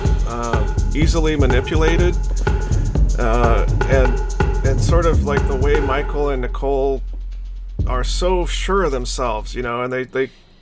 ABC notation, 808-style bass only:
X:1
M:4/4
L:1/16
Q:"Swing 16ths" 1/4=124
K:Ebdor
V:1 name="808-style bass" clef=bass
E,,,6 E,,,4- E,,, F,,,3 F,,,2- | F,,,4 z2 E,,,2 F,,,8- | F,,,6 E,,,4 C,,4 F,,,2 | F,,,16 |
F,,,16 |]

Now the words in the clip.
uh, easily manipulated. Uh, and and sort of like the way Michael and Nicole are so sure of themselves, you know, and they they